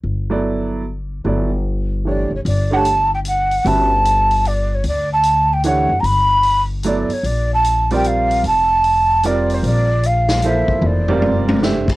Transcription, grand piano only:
0, 0, Header, 1, 2, 480
1, 0, Start_track
1, 0, Tempo, 399202
1, 57, Time_signature, 3, 2, 24, 8
1, 14381, End_track
2, 0, Start_track
2, 0, Title_t, "Grand piano"
2, 0, Program_c, 0, 0
2, 359, Note_on_c, 0, 54, 58
2, 362, Note_on_c, 0, 59, 51
2, 363, Note_on_c, 0, 64, 54
2, 373, Note_on_c, 0, 69, 52
2, 373, Note_on_c, 0, 74, 61
2, 979, Note_off_c, 0, 54, 0
2, 981, Note_off_c, 0, 59, 0
2, 982, Note_off_c, 0, 64, 0
2, 986, Note_off_c, 0, 74, 0
2, 987, Note_off_c, 0, 69, 0
2, 1495, Note_on_c, 0, 59, 46
2, 1502, Note_on_c, 0, 54, 53
2, 1506, Note_on_c, 0, 64, 49
2, 1509, Note_on_c, 0, 69, 49
2, 1523, Note_on_c, 0, 74, 57
2, 1780, Note_off_c, 0, 59, 0
2, 1783, Note_off_c, 0, 54, 0
2, 1785, Note_off_c, 0, 64, 0
2, 1787, Note_off_c, 0, 69, 0
2, 1793, Note_off_c, 0, 74, 0
2, 2464, Note_on_c, 0, 52, 39
2, 2476, Note_on_c, 0, 57, 38
2, 2486, Note_on_c, 0, 62, 40
2, 2486, Note_on_c, 0, 67, 38
2, 2490, Note_on_c, 0, 73, 44
2, 2745, Note_off_c, 0, 52, 0
2, 2751, Note_off_c, 0, 57, 0
2, 2756, Note_off_c, 0, 62, 0
2, 2756, Note_off_c, 0, 67, 0
2, 2758, Note_off_c, 0, 73, 0
2, 3253, Note_on_c, 0, 57, 63
2, 3268, Note_on_c, 0, 62, 61
2, 3274, Note_on_c, 0, 73, 64
2, 3279, Note_on_c, 0, 67, 60
2, 3286, Note_on_c, 0, 78, 76
2, 3405, Note_off_c, 0, 57, 0
2, 3412, Note_off_c, 0, 62, 0
2, 3415, Note_off_c, 0, 73, 0
2, 3418, Note_off_c, 0, 67, 0
2, 3421, Note_off_c, 0, 78, 0
2, 4386, Note_on_c, 0, 55, 49
2, 4389, Note_on_c, 0, 61, 45
2, 4393, Note_on_c, 0, 66, 46
2, 4398, Note_on_c, 0, 71, 49
2, 4406, Note_on_c, 0, 76, 54
2, 4667, Note_off_c, 0, 55, 0
2, 4669, Note_off_c, 0, 61, 0
2, 4671, Note_off_c, 0, 66, 0
2, 4673, Note_off_c, 0, 71, 0
2, 4677, Note_off_c, 0, 76, 0
2, 6786, Note_on_c, 0, 52, 60
2, 6786, Note_on_c, 0, 57, 55
2, 6790, Note_on_c, 0, 62, 55
2, 6793, Note_on_c, 0, 67, 49
2, 6809, Note_on_c, 0, 73, 69
2, 7069, Note_off_c, 0, 52, 0
2, 7069, Note_off_c, 0, 57, 0
2, 7071, Note_off_c, 0, 62, 0
2, 7073, Note_off_c, 0, 67, 0
2, 7081, Note_off_c, 0, 73, 0
2, 8230, Note_on_c, 0, 54, 60
2, 8238, Note_on_c, 0, 59, 50
2, 8239, Note_on_c, 0, 64, 57
2, 8245, Note_on_c, 0, 69, 53
2, 8255, Note_on_c, 0, 74, 65
2, 8512, Note_off_c, 0, 54, 0
2, 8516, Note_off_c, 0, 59, 0
2, 8516, Note_off_c, 0, 64, 0
2, 8519, Note_off_c, 0, 69, 0
2, 8525, Note_off_c, 0, 74, 0
2, 9510, Note_on_c, 0, 55, 67
2, 9516, Note_on_c, 0, 60, 62
2, 9518, Note_on_c, 0, 65, 58
2, 9523, Note_on_c, 0, 70, 61
2, 9526, Note_on_c, 0, 74, 76
2, 10120, Note_off_c, 0, 55, 0
2, 10123, Note_off_c, 0, 60, 0
2, 10124, Note_off_c, 0, 65, 0
2, 10127, Note_off_c, 0, 70, 0
2, 10128, Note_off_c, 0, 74, 0
2, 11106, Note_on_c, 0, 55, 62
2, 11118, Note_on_c, 0, 60, 56
2, 11124, Note_on_c, 0, 65, 54
2, 11124, Note_on_c, 0, 70, 55
2, 11131, Note_on_c, 0, 74, 73
2, 11836, Note_off_c, 0, 55, 0
2, 11842, Note_off_c, 0, 60, 0
2, 11845, Note_off_c, 0, 65, 0
2, 11845, Note_off_c, 0, 70, 0
2, 11849, Note_off_c, 0, 74, 0
2, 12556, Note_on_c, 0, 53, 57
2, 12562, Note_on_c, 0, 58, 51
2, 12565, Note_on_c, 0, 64, 50
2, 12570, Note_on_c, 0, 72, 64
2, 12574, Note_on_c, 0, 69, 50
2, 13278, Note_off_c, 0, 53, 0
2, 13281, Note_off_c, 0, 58, 0
2, 13282, Note_off_c, 0, 64, 0
2, 13285, Note_off_c, 0, 72, 0
2, 13287, Note_off_c, 0, 69, 0
2, 13326, Note_on_c, 0, 55, 74
2, 13334, Note_on_c, 0, 60, 70
2, 13336, Note_on_c, 0, 65, 67
2, 13344, Note_on_c, 0, 70, 67
2, 13347, Note_on_c, 0, 74, 86
2, 13941, Note_off_c, 0, 55, 0
2, 13944, Note_off_c, 0, 60, 0
2, 13946, Note_off_c, 0, 65, 0
2, 13950, Note_off_c, 0, 70, 0
2, 13951, Note_off_c, 0, 74, 0
2, 13963, Note_on_c, 0, 57, 58
2, 13968, Note_on_c, 0, 62, 52
2, 13984, Note_on_c, 0, 67, 50
2, 13985, Note_on_c, 0, 72, 53
2, 13995, Note_on_c, 0, 76, 66
2, 14251, Note_off_c, 0, 57, 0
2, 14253, Note_off_c, 0, 62, 0
2, 14261, Note_off_c, 0, 67, 0
2, 14262, Note_off_c, 0, 72, 0
2, 14267, Note_off_c, 0, 76, 0
2, 14381, End_track
0, 0, End_of_file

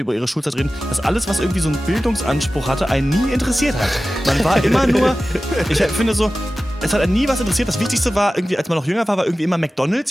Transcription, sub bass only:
0, 0, Header, 1, 2, 480
1, 0, Start_track
1, 0, Key_signature, -5, "major"
1, 0, Tempo, 461538
1, 604, Time_signature, 4, 2, 24, 8
1, 9401, End_track
2, 0, Start_track
2, 0, Title_t, "Sub bass"
2, 0, Program_c, 0, 38
2, 605, Note_on_c, 0, 37, 100
2, 821, Note_off_c, 0, 37, 0
2, 844, Note_on_c, 0, 37, 102
2, 1061, Note_off_c, 0, 37, 0
2, 1085, Note_on_c, 0, 37, 97
2, 1301, Note_off_c, 0, 37, 0
2, 1324, Note_on_c, 0, 37, 102
2, 1421, Note_off_c, 0, 37, 0
2, 1444, Note_on_c, 0, 37, 96
2, 1540, Note_off_c, 0, 37, 0
2, 1565, Note_on_c, 0, 37, 100
2, 1781, Note_off_c, 0, 37, 0
2, 1804, Note_on_c, 0, 37, 98
2, 2021, Note_off_c, 0, 37, 0
2, 2045, Note_on_c, 0, 37, 100
2, 2261, Note_off_c, 0, 37, 0
2, 2284, Note_on_c, 0, 37, 100
2, 2380, Note_off_c, 0, 37, 0
2, 2404, Note_on_c, 0, 37, 95
2, 2501, Note_off_c, 0, 37, 0
2, 2525, Note_on_c, 0, 30, 98
2, 2741, Note_off_c, 0, 30, 0
2, 2765, Note_on_c, 0, 30, 103
2, 2981, Note_off_c, 0, 30, 0
2, 3005, Note_on_c, 0, 30, 93
2, 3221, Note_off_c, 0, 30, 0
2, 3244, Note_on_c, 0, 30, 102
2, 3340, Note_off_c, 0, 30, 0
2, 3364, Note_on_c, 0, 30, 97
2, 3460, Note_off_c, 0, 30, 0
2, 3485, Note_on_c, 0, 30, 98
2, 3701, Note_off_c, 0, 30, 0
2, 3724, Note_on_c, 0, 30, 98
2, 3940, Note_off_c, 0, 30, 0
2, 3965, Note_on_c, 0, 30, 101
2, 4181, Note_off_c, 0, 30, 0
2, 4204, Note_on_c, 0, 42, 99
2, 4301, Note_off_c, 0, 42, 0
2, 4325, Note_on_c, 0, 30, 99
2, 4421, Note_off_c, 0, 30, 0
2, 4445, Note_on_c, 0, 37, 99
2, 4661, Note_off_c, 0, 37, 0
2, 4684, Note_on_c, 0, 37, 100
2, 4901, Note_off_c, 0, 37, 0
2, 4925, Note_on_c, 0, 37, 98
2, 5141, Note_off_c, 0, 37, 0
2, 5164, Note_on_c, 0, 37, 103
2, 5261, Note_off_c, 0, 37, 0
2, 5284, Note_on_c, 0, 37, 97
2, 5381, Note_off_c, 0, 37, 0
2, 5405, Note_on_c, 0, 37, 97
2, 5621, Note_off_c, 0, 37, 0
2, 5644, Note_on_c, 0, 37, 97
2, 5861, Note_off_c, 0, 37, 0
2, 5885, Note_on_c, 0, 37, 98
2, 6101, Note_off_c, 0, 37, 0
2, 6124, Note_on_c, 0, 37, 101
2, 6220, Note_off_c, 0, 37, 0
2, 6244, Note_on_c, 0, 37, 99
2, 6340, Note_off_c, 0, 37, 0
2, 6365, Note_on_c, 0, 32, 99
2, 6581, Note_off_c, 0, 32, 0
2, 6605, Note_on_c, 0, 32, 100
2, 6821, Note_off_c, 0, 32, 0
2, 6845, Note_on_c, 0, 32, 97
2, 7061, Note_off_c, 0, 32, 0
2, 7085, Note_on_c, 0, 32, 105
2, 7181, Note_off_c, 0, 32, 0
2, 7204, Note_on_c, 0, 32, 100
2, 7301, Note_off_c, 0, 32, 0
2, 7325, Note_on_c, 0, 32, 100
2, 7541, Note_off_c, 0, 32, 0
2, 7565, Note_on_c, 0, 32, 97
2, 7781, Note_off_c, 0, 32, 0
2, 7805, Note_on_c, 0, 44, 100
2, 8021, Note_off_c, 0, 44, 0
2, 8045, Note_on_c, 0, 44, 105
2, 8141, Note_off_c, 0, 44, 0
2, 8165, Note_on_c, 0, 44, 98
2, 8261, Note_off_c, 0, 44, 0
2, 8285, Note_on_c, 0, 37, 100
2, 8508, Note_off_c, 0, 37, 0
2, 9401, End_track
0, 0, End_of_file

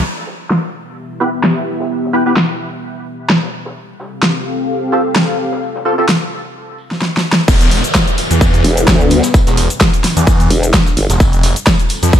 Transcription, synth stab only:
0, 0, Header, 1, 2, 480
1, 0, Start_track
1, 0, Tempo, 465116
1, 40, Time_signature, 4, 2, 24, 8
1, 12581, End_track
2, 0, Start_track
2, 0, Title_t, "Synth stab"
2, 0, Program_c, 0, 62
2, 1241, Note_on_c, 0, 59, 78
2, 1241, Note_on_c, 0, 64, 67
2, 1241, Note_on_c, 0, 67, 69
2, 1241, Note_on_c, 0, 71, 85
2, 1332, Note_off_c, 0, 59, 0
2, 1332, Note_off_c, 0, 64, 0
2, 1332, Note_off_c, 0, 67, 0
2, 1332, Note_off_c, 0, 71, 0
2, 2200, Note_on_c, 0, 71, 99
2, 2201, Note_on_c, 0, 59, 89
2, 2201, Note_on_c, 0, 64, 78
2, 2201, Note_on_c, 0, 67, 83
2, 2301, Note_off_c, 0, 59, 0
2, 2301, Note_off_c, 0, 64, 0
2, 2301, Note_off_c, 0, 67, 0
2, 2301, Note_off_c, 0, 71, 0
2, 2332, Note_on_c, 0, 67, 81
2, 2333, Note_on_c, 0, 59, 93
2, 2333, Note_on_c, 0, 64, 79
2, 2333, Note_on_c, 0, 71, 98
2, 2407, Note_off_c, 0, 59, 0
2, 2407, Note_off_c, 0, 64, 0
2, 2407, Note_off_c, 0, 67, 0
2, 2407, Note_off_c, 0, 71, 0
2, 5080, Note_on_c, 0, 60, 76
2, 5080, Note_on_c, 0, 65, 71
2, 5080, Note_on_c, 0, 69, 86
2, 5081, Note_on_c, 0, 67, 68
2, 5172, Note_off_c, 0, 60, 0
2, 5172, Note_off_c, 0, 65, 0
2, 5172, Note_off_c, 0, 67, 0
2, 5172, Note_off_c, 0, 69, 0
2, 6040, Note_on_c, 0, 60, 89
2, 6040, Note_on_c, 0, 65, 82
2, 6040, Note_on_c, 0, 67, 77
2, 6040, Note_on_c, 0, 69, 99
2, 6141, Note_off_c, 0, 60, 0
2, 6141, Note_off_c, 0, 65, 0
2, 6141, Note_off_c, 0, 67, 0
2, 6141, Note_off_c, 0, 69, 0
2, 6172, Note_on_c, 0, 60, 94
2, 6172, Note_on_c, 0, 65, 84
2, 6172, Note_on_c, 0, 67, 85
2, 6172, Note_on_c, 0, 69, 101
2, 6247, Note_off_c, 0, 60, 0
2, 6247, Note_off_c, 0, 65, 0
2, 6247, Note_off_c, 0, 67, 0
2, 6247, Note_off_c, 0, 69, 0
2, 12581, End_track
0, 0, End_of_file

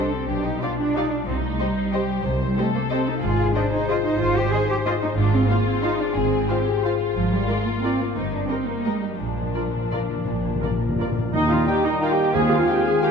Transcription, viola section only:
0, 0, Header, 1, 2, 480
1, 0, Start_track
1, 0, Tempo, 326797
1, 426, Time_signature, 3, 2, 24, 8
1, 10992, Tempo, 335758
1, 12432, Tempo, 357782
1, 15792, Tempo, 339175
1, 18779, End_track
2, 0, Start_track
2, 0, Title_t, "Viola section"
2, 0, Program_c, 0, 48
2, 921, Note_on_c, 0, 67, 46
2, 922, Note_on_c, 0, 74, 44
2, 1038, Note_off_c, 0, 67, 0
2, 1040, Note_off_c, 0, 74, 0
2, 1408, Note_on_c, 0, 67, 51
2, 1408, Note_on_c, 0, 74, 52
2, 1525, Note_off_c, 0, 67, 0
2, 1526, Note_off_c, 0, 74, 0
2, 2351, Note_on_c, 0, 72, 44
2, 2355, Note_on_c, 0, 67, 45
2, 2468, Note_off_c, 0, 72, 0
2, 2472, Note_off_c, 0, 67, 0
2, 2851, Note_on_c, 0, 72, 53
2, 2860, Note_on_c, 0, 67, 53
2, 2969, Note_off_c, 0, 72, 0
2, 2977, Note_off_c, 0, 67, 0
2, 3790, Note_on_c, 0, 72, 51
2, 3796, Note_on_c, 0, 67, 52
2, 3908, Note_off_c, 0, 72, 0
2, 3913, Note_off_c, 0, 67, 0
2, 4291, Note_on_c, 0, 67, 56
2, 4292, Note_on_c, 0, 72, 53
2, 4409, Note_off_c, 0, 67, 0
2, 4410, Note_off_c, 0, 72, 0
2, 5222, Note_on_c, 0, 72, 53
2, 5230, Note_on_c, 0, 68, 51
2, 5340, Note_off_c, 0, 72, 0
2, 5347, Note_off_c, 0, 68, 0
2, 5712, Note_on_c, 0, 68, 56
2, 5715, Note_on_c, 0, 72, 60
2, 5830, Note_off_c, 0, 68, 0
2, 5832, Note_off_c, 0, 72, 0
2, 6650, Note_on_c, 0, 72, 55
2, 6660, Note_on_c, 0, 68, 50
2, 6767, Note_off_c, 0, 72, 0
2, 6777, Note_off_c, 0, 68, 0
2, 7151, Note_on_c, 0, 72, 58
2, 7155, Note_on_c, 0, 68, 57
2, 7269, Note_off_c, 0, 72, 0
2, 7273, Note_off_c, 0, 68, 0
2, 8085, Note_on_c, 0, 65, 50
2, 8088, Note_on_c, 0, 72, 49
2, 8202, Note_off_c, 0, 65, 0
2, 8205, Note_off_c, 0, 72, 0
2, 8564, Note_on_c, 0, 65, 54
2, 8569, Note_on_c, 0, 72, 57
2, 8681, Note_off_c, 0, 65, 0
2, 8686, Note_off_c, 0, 72, 0
2, 9527, Note_on_c, 0, 65, 48
2, 9532, Note_on_c, 0, 72, 52
2, 9644, Note_off_c, 0, 65, 0
2, 9649, Note_off_c, 0, 72, 0
2, 10042, Note_on_c, 0, 65, 52
2, 10044, Note_on_c, 0, 72, 53
2, 10159, Note_off_c, 0, 65, 0
2, 10162, Note_off_c, 0, 72, 0
2, 10990, Note_on_c, 0, 70, 41
2, 10992, Note_on_c, 0, 65, 50
2, 11104, Note_off_c, 0, 70, 0
2, 11107, Note_off_c, 0, 65, 0
2, 11487, Note_on_c, 0, 65, 49
2, 11489, Note_on_c, 0, 70, 46
2, 11602, Note_off_c, 0, 65, 0
2, 11604, Note_off_c, 0, 70, 0
2, 12427, Note_on_c, 0, 67, 38
2, 12433, Note_on_c, 0, 70, 42
2, 12534, Note_off_c, 0, 67, 0
2, 12541, Note_off_c, 0, 70, 0
2, 12920, Note_on_c, 0, 67, 39
2, 12922, Note_on_c, 0, 70, 42
2, 13027, Note_off_c, 0, 67, 0
2, 13030, Note_off_c, 0, 70, 0
2, 13858, Note_on_c, 0, 65, 34
2, 13862, Note_on_c, 0, 70, 34
2, 13965, Note_off_c, 0, 65, 0
2, 13969, Note_off_c, 0, 70, 0
2, 14353, Note_on_c, 0, 70, 39
2, 14354, Note_on_c, 0, 65, 39
2, 14460, Note_off_c, 0, 70, 0
2, 14461, Note_off_c, 0, 65, 0
2, 15289, Note_on_c, 0, 70, 32
2, 15296, Note_on_c, 0, 65, 34
2, 15396, Note_off_c, 0, 70, 0
2, 15404, Note_off_c, 0, 65, 0
2, 15793, Note_on_c, 0, 65, 35
2, 15796, Note_on_c, 0, 70, 36
2, 15906, Note_off_c, 0, 65, 0
2, 15909, Note_off_c, 0, 70, 0
2, 16284, Note_on_c, 0, 63, 80
2, 16493, Note_off_c, 0, 63, 0
2, 16516, Note_on_c, 0, 65, 76
2, 16752, Note_on_c, 0, 67, 72
2, 16756, Note_off_c, 0, 65, 0
2, 16996, Note_off_c, 0, 67, 0
2, 17013, Note_on_c, 0, 63, 66
2, 17248, Note_off_c, 0, 63, 0
2, 17258, Note_on_c, 0, 65, 74
2, 17365, Note_off_c, 0, 65, 0
2, 17371, Note_on_c, 0, 67, 73
2, 17703, Note_off_c, 0, 67, 0
2, 17717, Note_on_c, 0, 68, 88
2, 17934, Note_off_c, 0, 68, 0
2, 17948, Note_on_c, 0, 65, 73
2, 18175, Note_on_c, 0, 67, 74
2, 18180, Note_off_c, 0, 65, 0
2, 18423, Note_off_c, 0, 67, 0
2, 18438, Note_on_c, 0, 68, 67
2, 18672, Note_off_c, 0, 68, 0
2, 18672, Note_on_c, 0, 67, 84
2, 18767, Note_off_c, 0, 67, 0
2, 18779, End_track
0, 0, End_of_file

